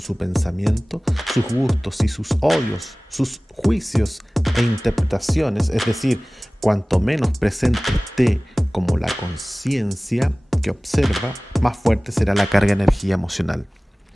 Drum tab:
HH |x--x--xx--x---x-|x--x--x-x--x--x-|x--x--xx--x---x-|x--x--x-x--x--x-|
CP |-----------xx---|--------x-------|-----------xx---|--------x-------|
BD |---o--o---o-----|o--o--o---------|---o--o---oo----|o--o--o---------|

HH |x--x--xx--x---x-|x--x--x-x--x--x-|x--x--xx--x---x-|x--x--x-x--x--x-|
CP |-----------xx---|--------x-------|-----------xx---|--------x-------|
BD |---o--o---o-----|o--o--o---------|---o--o---oo----|o--o--o---------|